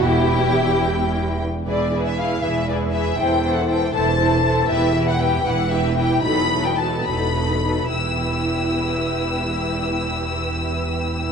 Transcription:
<<
  \new Staff \with { instrumentName = "Violin section" } { \time 6/8 \key e \minor \tempo 4. = 75 g''2~ g''8 r8 | d''8. e''16 f''8 e''8 d''8 e''8 | g''8. fis''16 g''8 a''4. | e''8. fis''16 g''8 fis''8 e''8 g''8 |
b''8. g''16 a''8 b''4. | e'''2.~ | e'''2. | }
  \new Staff \with { instrumentName = "Violin section" } { \time 6/8 \key e \minor e'2~ e'8 r8 | <gis' b'>8 <gis' b'>8 <gis' b'>8 <gis' b'>8 <gis' b'>8 <gis' b'>8 | <a' c''>8 <a' c''>8 <a' c''>8 <a' c''>8 <a' c''>8 <a' c''>8 | <g' b'>8 <g' b'>8 <g' b'>8 <g' b'>8 <g' b'>8 <g' b'>8 |
<a' b'>8 <a' b'>8 <a' b'>8 <a' b'>8 <a' b'>8 <a' b'>8 | <g' b'>2.~ | <g' b'>2. | }
  \new Staff \with { instrumentName = "Viola section" } { \time 6/8 \key e \minor g'2~ g'16 r8. | <e e'>8 <e e'>8 <e e'>8 <e e'>8 <e e'>8 <e e'>8 | <e e'>8 <e e'>8 <e e'>8 <e e'>8 <e e'>8 <e e'>8 | <e e'>8 <e e'>8 <e e'>8 <e e'>8 <e e'>8 <e e'>8 |
<fis dis'>8 <fis dis'>8 <fis dis'>8 <fis dis'>8 <fis dis'>8 <fis dis'>8 | <e e'>2.~ | <e e'>2. | }
  \new Staff \with { instrumentName = "Cello section" } { \clef bass \time 6/8 \key e \minor e,2~ e,8 r8 | e,4. e,4. | e,4. e,4. | e,4. e,4. |
e,4. e,4. | e,2.~ | e,2. | }
  \new Staff \with { instrumentName = "Double bass section" } { \clef bass \time 6/8 \key e \minor e,,2~ e,,8 r8 | e,,4. e,,4. | e,,4. e,,4. | e,,4. e,,4. |
e,,4. e,,4. | e,,2.~ | e,,2. | }
>>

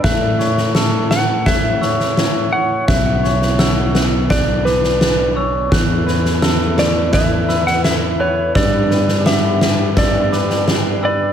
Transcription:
<<
  \new Staff \with { instrumentName = "Glockenspiel" } { \time 4/4 \key b \minor \tempo 4 = 85 fis'''4 e'''4 fis'''8 e'''4 fis'''8 | fis'''4 e'''4 fis'''8 d'''4 e'''8 | fis'''4 e'''4 fis'''8 e'''4 fis'''8 | e'''4 d'''4 e'''8 d'''4 e'''8 | }
  \new Staff \with { instrumentName = "Electric slide guitar" } { \time 4/4 \key b \minor e''4 r8 fis''8 e''4. fis''8 | e''2 d''8 b'4 r8 | r4. d''8 e''8. fis''16 e''8 cis''8 | d''4 e''4 d''4 r8 d''8 | }
  \new Staff \with { instrumentName = "Clean electric guitar" } { \time 4/4 \key b \minor a8 cis''8 a'8 a8 e'8 cis''8 e'8 cis''8 | b,8 cis''8 fis'8 b8 d'4 d'8 cis''8 | e8 b'8 a'8 a8 e'8 b'8 e'8 b'8 | g8 b'8 b8 g8 d'8 b'8 d'8 b'8 | }
  \new Staff \with { instrumentName = "Analog synth pad" } { \time 4/4 \key b \minor << { e'1~ | e'1 | <e b'>1 | g'1 | } \\ { <e a>1 | <d b>1 | <e' a'>1 | <b d'>1 | } >> }
  \new Staff \with { instrumentName = "Fingered electric bass" } { \clef bass \time 4/4 \key b \minor a,1 | b,,1 | e,1 | g,1 | }
  \new DrumStaff \with { instrumentName = "Drums" } \drummode { \time 4/4 <bd sn>8 sn16 sn16 sn8 sn8 <bd sn>8 sn16 sn16 sn4 | <bd sn>8 sn16 sn16 sn8 sn8 <bd sn>8 sn16 sn16 sn4 | <bd sn>8 sn16 sn16 sn8 sn8 <bd sn>8 sn16 sn16 sn4 | <bd sn>8 sn16 sn16 sn8 sn8 <bd sn>8 sn16 sn16 sn4 | }
>>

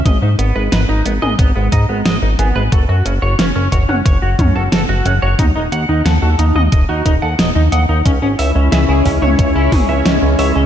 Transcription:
<<
  \new Staff \with { instrumentName = "Clean electric guitar" } { \time 4/4 \key cis \minor \tempo 4 = 90 dis''16 dis'16 b16 b'16 b'16 dis'16 b16 dis''16 b16 b16 dis''16 b16 dis''16 dis'16 b16 b'16 | a'16 fis'16 cis'16 cis''16 cis'16 cis'16 cis''16 cis'16 cis''16 fis'16 cis'16 a'16 a'16 fis'16 cis'16 cis''16 | dis'16 dis'16 fis''16 dis'16 fis''16 fis'16 dis'16 dis''16 dis''16 fis'16 dis'16 fis''16 dis'16 dis'16 fis''16 dis'16 | cis'16 cis'16 e''16 cis'16 e''16 e'16 cis'16 cis''16 cis''16 e'16 cis'16 e''16 cis'16 cis'16 e''16 cis'16 | }
  \new Staff \with { instrumentName = "Clean electric guitar" } { \time 4/4 \key cis \minor gis16 gis16 r16 gis16 dis'16 dis'16 gis16 gis'16 r16 gis16 dis'16 gis16 gis16 r16 gis'16 gis16 | fis'16 fis'16 r16 fis'16 cis''16 cis''16 fis'16 fis''16 r16 fis'16 cis''16 fis'16 fis'16 r16 fis''16 fis'16 | dis'16 dis'16 r16 dis'16 a'16 a'16 dis'16 dis''16 r16 dis'16 dis'16 a'16 dis''16 dis'16 dis''16 dis'16 | cis'16 cis'16 r16 cis'16 gis'16 gis'16 cis'16 cis''16 r16 cis'16 gis'16 cis'16 cis'16 r16 cis''16 cis'16 | }
  \new Staff \with { instrumentName = "Analog synth pad" } { \time 4/4 \key cis \minor r1 | r1 | r1 | <gis cis' e' cis''>1 | }
  \new Staff \with { instrumentName = "Analog synth bass" } { \clef bass \time 4/4 \key cis \minor gis,,16 gis,16 gis,,16 gis,,16 gis,,16 gis,,16 gis,,16 gis,,16 gis,,16 gis,,16 gis,16 gis,,16 gis,,16 gis,,16 gis,,16 gis,,16 | fis,,16 fis,16 fis,,16 fis,,16 fis,,16 fis,,16 fis,,16 fis,,16 fis,,16 fis,,16 fis,16 fis,,16 fis,,16 fis,,16 fis,,16 fis,,16 | dis,16 dis,,16 dis,16 dis,16 dis,16 dis,16 dis,16 dis,16 dis,,16 dis,16 dis,,16 dis,16 dis,,16 dis,16 dis,16 dis,16 | cis,16 gis,,16 cis,16 cis,16 cis,16 cis,16 cis,16 cis,16 cis,16 cis,16 gis,,16 cis,16 cis,16 cis,16 cis,16 cis,16 | }
  \new DrumStaff \with { instrumentName = "Drums" } \drummode { \time 4/4 <hh bd toml>8 hh8 <hh sn>8 hh16 toml16 <hh bd>8 <hh bd>8 <hh sn>8 hh8 | <hh bd>8 hh8 <hh sn>8 <hh bd>16 toml16 <hh bd>8 <hh bd toml>8 <hh sn>8 hh8 | <hh bd toml>8 hh8 <hh sn>8 hh16 toml16 <hh bd>8 <hh bd>8 <hh sn>8 hh8 | <hh bd>8 hho8 <hh sn>8 <hho bd>16 toml16 <hh bd>8 <hho bd toml>8 <hh sn>8 hho8 | }
>>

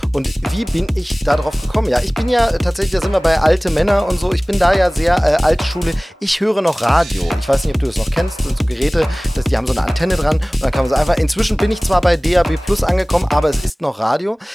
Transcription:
<<
  \new Staff \with { instrumentName = "Analog synth bass" } { \clef bass \time 4/4 \key f \lydian \tempo 4 = 140 r8 e,,16 e,,16 r8 e,,16 e,,16 r8 e,,16 e,,16 r8 e,,16 e,,16 | r8 f,,16 f,,16 r8 e,,16 e,,16 r8 e,,16 e,,16 r8 e,,16 e,,16 | r8 e,,16 e,,16 r8 e,,16 e,,16 r8 e,,16 e,,16 r8 e,,16 e,,16 | r8 f,,16 f,,16 r8 e,,16 e,,16 r2 |
r8 e,,16 e,,16 r8 e,,16 e,,16 r8 e,,16 e,,16 r8 e,,16 e,,16 | r8 f,,16 f,,16 r8 e,,16 e,,16 r8 a,,16 a,,16 r8 e,,16 e,,16 | r8 e,,16 e,,16 r8 e,,16 e,,16 r8 e,,16 e,,16 r8 e,,16 e,,16 | r8 f,,16 f,,16 r8 e,,16 e,,16 r8 a,,16 a,,16 r8 e,,16 e,,16 | }
  \new DrumStaff \with { instrumentName = "Drums" } \drummode { \time 4/4 <hh bd>16 hh16 hho16 hh16 <hc hh bd>16 hh16 hho16 hh16 <hh bd>16 hh16 hho16 hh16 <hc hh bd>16 hh16 hho16 hh16 | <hh bd>16 hh16 hho16 hh16 <hc hh bd>16 hh16 hho16 hh16 <hh bd>16 hh16 hho16 hh16 <hc hh bd>16 hh16 hho16 hh16 | <hh bd>16 hh16 hho16 hh16 <hc hh bd>16 hh16 hho16 hh16 <hh bd>16 hh16 hho16 hh16 <hc hh bd>16 hh16 hho16 hh16 | <hh bd>16 hh16 hho16 hh16 <hc hh bd>16 hh16 hho16 hh16 r4 r8 hh32 hh32 hh32 hh32 |
<cymc hh bd>16 hh16 hho16 hh16 <hc hh bd>16 hh16 hho16 hh16 <hh bd>16 hh16 hho16 hh16 <hc hh bd>16 hh16 hho16 hh16 | <hh bd>16 hh16 hho16 hh16 <hc hh bd>16 hh16 hho16 hh16 <hh bd>16 hh16 hho16 hh16 <hc hh bd>16 hh16 hho16 hh16 | <hh bd>16 hh16 hho16 hh16 <hc hh bd>16 hh16 hho16 hh16 <hh bd>16 hh16 hho16 hh16 <hc hh bd>16 hh16 hho16 hh16 | <hh bd>16 hh16 hho16 hh16 <hc hh bd>16 hh16 hho16 hh16 <hh bd>16 hh16 hho16 hh16 <hc hh bd>16 hh16 hho16 hh16 | }
>>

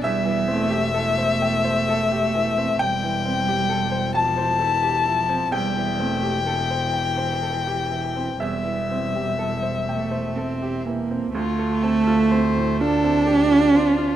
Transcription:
<<
  \new Staff \with { instrumentName = "Violin" } { \time 6/8 \key a \phrygian \tempo 4. = 43 e''2. | g''4. a''4. | g''2. | e''2~ e''8 r8 |
f'8 a'8 c''8 a'8 g'8 f'8 | }
  \new Staff \with { instrumentName = "Grand piano" } { \time 6/8 \key a \phrygian << { e''2. | g''4. a''4. | g''2. | e''2~ e''8 r8 |
r2. | } \\ { e,16 e16 c'16 g'16 a'16 c''16 g''16 c''16 a'16 g'16 e16 c'16~ | c'16 e16 c'16 g'16 a'16 c''16 g''16 c''16 a'16 g'16 e'16 c'16 | e,16 e16 c'16 g'16 a'16 c''16 g''16 c''16 a'16 g'16 e16 c'16 | e,16 e16 c'16 g'16 a'16 c''16 g''16 c''16 a'16 g'16 e16 c'16 |
d,16 a'16 c'16 f'16 c'16 a,16 f'16 c'16 a'16 f'16 c'16 f'16 | } >> }
  \new Staff \with { instrumentName = "Cello" } { \clef bass \time 6/8 \key a \phrygian g8 a8 a2 | g4. f8 e8 f8 | g8 a8 e2 | g4. a8 c'8 bes8 |
a4. d'4. | }
  \new Staff \with { instrumentName = "Double bass" } { \clef bass \time 6/8 \key a \phrygian e,,2. | e,,2. | e,,2. | e,,2. |
d,2. | }
>>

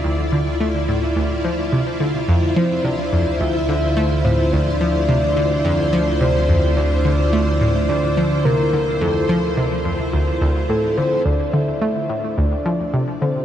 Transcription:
<<
  \new Staff \with { instrumentName = "Soft synth lead" } { \time 4/4 \key d \minor \tempo 4 = 107 r1 | r8 c''8 d''4 e''4. c''8 | d''2. c''4 | d''2 d''4 bes'4 |
a'4 r2 a'8 c''8 | d''8 e''8 e''4 d''4. c''8 | }
  \new Staff \with { instrumentName = "String machine" } { \time 4/4 \key d \minor << { d''1 | c''1~ | c''1~ | c''1~ |
c''1 | d''1 | } \\ { <e' f'>1~ | <e' f'>1~ | <e' f'>1~ | <e' f'>1~ |
<e' f'>1 | <d' f'>1 | } >> }
  \new Staff \with { instrumentName = "Synth arpeggio sound" } { \clef bass \time 4/4 \key d \minor d,8 d8 a8 a,8 d,8 f8 c8 d8 | f,8 f8 c8 f,8 d,8 d8 a8 a,8 | d,8 f8 c8 d8 f,8 f8 c8 f,8 | d,8 d8 a8 a,8 d,8 f8 c8 d8 |
f,8 f8 c8 f,8 d,8 d,8 a,8 d8 | d,8 d8 a8 a,8 d,8 f8 c8 d8 | }
  \new Staff \with { instrumentName = "Synth drone" } { \clef bass \time 4/4 \key d \minor d,1 | d,1~ | d,1~ | d,1~ |
d,1 | r1 | }
>>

